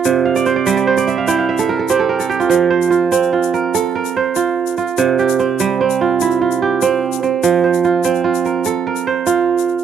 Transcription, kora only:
\new Staff \with { instrumentName = "Kora" } { \time 12/8 \key f \major \tempo 4. = 98 << { f'8 f''16 d''16 c''16 d''16 e''16 d''16 c''16 d''16 e''16 f''16 g''16 f''16 e''16 a'16 bes'16 a'16 g'16 a'16 bes'16 a'16 g'16 f'16~ | f'16 r16 c''8 f'4 f'8 bes'4 bes'8 c''4. f'8~ | f'8 g'8 c'4 c'8 f'4 f'8 g'4. c'8~ | c'8 c''8 f'4 f'8 bes'4 bes'8 c''4. r8 | } \\ { c4 r8 g4 r8 e'4 r8 c'4 r8 | f4 r8 c'4 r8 a'4 r8 f'4 r8 | c4 r8 g4 r8 e'4 r8 c'4 r8 | f4 r8 c'4 r8 a'4 r8 f'4 r8 | } >> }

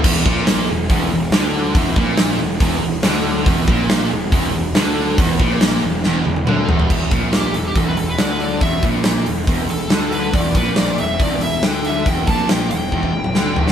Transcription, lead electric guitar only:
\new Staff \with { instrumentName = "Lead electric guitar" } { \time 4/4 \key e \minor \tempo 4 = 140 r1 | r1 | r1 | r1 |
r4 g'8 a'16 g'16 a'16 b'16 a'16 b'16 d''16 b'16 d''8 | e''8 r2 a'4 b'8 | d''8 b'8 d''8 e''8 d''8 e''8 g''8 e''8 | g''8 a''8 g''8 g''2~ g''8 | }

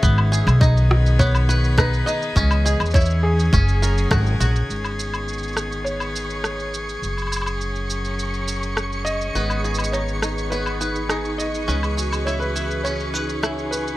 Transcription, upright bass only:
\new Staff \with { instrumentName = "Upright bass" } { \clef bass \time 4/4 \key gis \minor \tempo 4 = 103 gis,,8. b,,2~ b,,8. r8 | cis,8. e,4~ e,16 fis,,4 gis,,16 r16 ais,,16 r16 | gis,,1 | fis,,1 |
gis,,1 | cis,1 | }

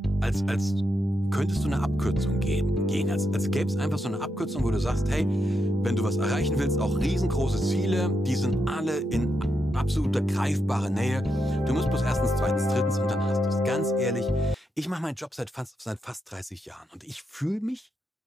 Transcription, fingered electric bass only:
\new Staff \with { instrumentName = "Fingered electric bass" } { \clef bass \time 4/4 \key g \mixolydian \tempo 4 = 99 g,,8 g,2 d,4 b,,8 | g,,8 g,2 r4 g,,8 | g,,8 g,2 d,4 b,,8 | g,,8 g,4. b,,8 r8 d,8 d,8 |
g,,8 g,2 d,4 b,,8 | g,,8 g,2 r4 g,,8 | }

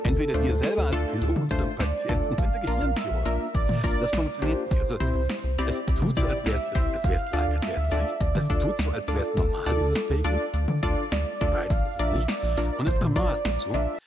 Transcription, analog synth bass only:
\new Staff \with { instrumentName = "Analog synth bass" } { \clef bass \time 4/4 \key d \minor \tempo 4 = 103 d,16 r16 d,16 d,16 r16 d,16 d,16 r16 d,16 d16 d,16 r16 d,16 r16 d,16 r16 | bes,,16 r16 bes,,16 bes,,16 r16 bes,,16 bes,,16 r16 bes,,16 bes,16 bes,,16 r16 bes,,16 r16 bes,,16 r16 | c,16 r16 c,16 c,16 r16 c,16 c,16 r16 c,16 c16 c,16 r16 c,16 r16 c,16 r16 | d,16 r16 d,16 d,16 r16 d,16 d,16 r16 d,16 d16 d,16 r16 d,16 r16 d,16 r16 |
d,16 r16 d,16 d,16 r16 d,16 d,16 r16 d,16 d16 d,16 r16 d,16 r16 d,16 r16 | bes,,16 r16 bes,,16 bes,,16 r16 bes,,16 bes,,16 r16 bes,,16 bes,16 bes,,16 r16 bes,,16 r16 bes,,16 r16 | }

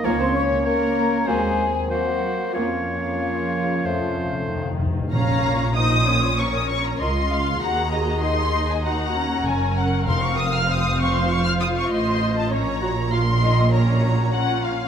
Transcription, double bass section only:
\new Staff \with { instrumentName = "Double bass section" } { \clef bass \time 4/4 \key bes \minor \tempo 4 = 98 des,4 r4 ees,4 r4 | f,4 r4 f,4 r4 | bes,,2. des,4 | ees,2. ges,,4 |
f,,2. a,,4 | bes,,1 | }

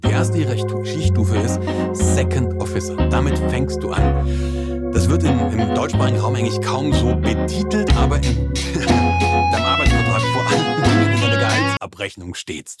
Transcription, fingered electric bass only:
\new Staff \with { instrumentName = "Fingered electric bass" } { \clef bass \time 12/8 \key aes \mixolydian \tempo 4. = 61 aes,4. ges,4. f,4. ees,4. | des,4. f,4. aes,4. ees,4. | \key des \mixolydian des,4. f,4. bes,4. aes,4. | }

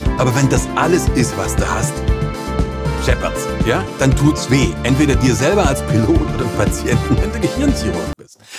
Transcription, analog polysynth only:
\new Staff \with { instrumentName = "Analog polysynth" } { \time 4/4 \key d \minor \tempo 4 = 118 e'4 f'8 g'8 a'4 d''8. r16 | a'4. bes'8 c''8 a'4 r8 | f'4. g'8 a'4 d''8. r16 | f'4. g'8 a'8 c''8 d''8. r16 | }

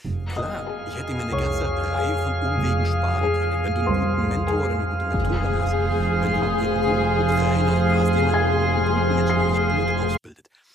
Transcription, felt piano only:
\new Staff \with { instrumentName = "Felt piano" } { \time 4/4 \key f \minor \tempo 4 = 94 r8 <ees'' ees'''>4. <des'' des'''>2~ | <des'' des'''>4 r4 <c'' c'''>2 | r2 ees'''2~ | ees'''4 <aes'' aes'''>4. c''''4. | }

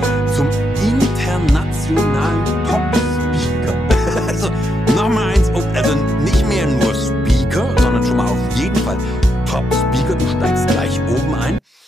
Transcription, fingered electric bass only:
\new Staff \with { instrumentName = "Fingered electric bass" } { \clef bass \time 4/4 \key gis \phrygian \tempo 4 = 62 gis,,8. gis,,8. gis,,4 dis,4 e,,8 | a,,4. a,,4 cis,4 fis,,8 | b,,8. b,,8. b,,4 fis,,4 b,,8 | }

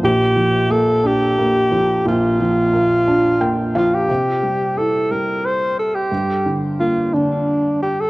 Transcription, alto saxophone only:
\new Staff \with { instrumentName = "Alto saxophone" } { \time 6/8 \key c \mixolydian \tempo 4. = 59 g'4 a'8 g'4. | f'2~ f'8 f'16 g'16~ | g'4 a'8 bes'8 c''8 a'16 g'16~ | g'4 f'8 d'4 g'16 a'16 | }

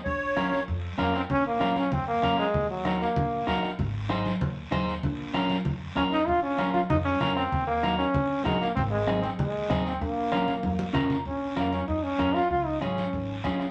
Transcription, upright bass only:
\new Staff \with { instrumentName = "Upright bass" } { \clef bass \time 4/4 \key bes \minor \tempo 4 = 193 bes,,2 f,4 f,4 | bes,,2 f,4 f,4 | ees,2 bes,,4 bes,,4 | aes,,2 ees,4 ees,4 |
bes,,2 f,4 f,4 | bes,,2 f,4 f,4 | ees,2 bes,,4 bes,,4 | aes,,2 ees,4 ees,4 |
bes,,2 f,4 f,4 | bes,,4 f,4 f,4 f,4 | des,4 aes,,4 aes,,4 bes,,4 | }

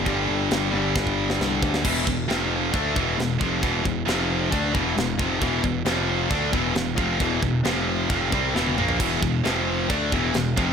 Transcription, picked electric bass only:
\new Staff \with { instrumentName = "Picked electric bass" } { \clef bass \time 4/4 \key e \phrygian \tempo 4 = 134 g,,8 g,,8 g,,8 g,,8 g,,4 c,8 d,8 | e,,8 e,,8 f,,4 d,8 e,,8 e,,8 f,,8 | e,,8 e,,8 f,,4 d,8 e,,8 e,,8 f,,8 | e,,8 e,,8 f,,4 d,8 e,,8 e,,8 f,,8 |
e,,8 e,,8 f,,4 f,,8 c,8 e,,8 ais,,8 | e,,8 e,,8 f,,4 d,8 e,,8 e,,8 f,,8 | }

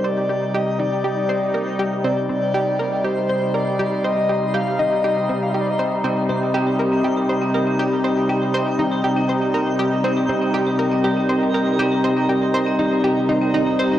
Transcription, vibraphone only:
\new Staff \with { instrumentName = "Vibraphone" } { \time 4/4 \key c \minor \tempo 4 = 120 r1 | r1 | r1 | c'16 r16 g'16 r16 c'16 g'16 c'16 c'16 r16 g'16 r16 c'16 g'16 c'16 c'16 r16 |
g'16 r16 c'16 g'16 c'16 c'16 r16 g'16 r16 c'16 g'16 c'16 c'16 r16 g'16 r16 | c'16 g'16 c'16 c'16 r16 g'16 r16 c'16 g'16 c'16 c'16 r16 g'16 r16 c'16 g'16 | c'16 c'16 r16 g'16 r16 c'16 g'16 c'16 c'16 r16 c''16 c'16 ees'16 c'16 g'16 c'16 | }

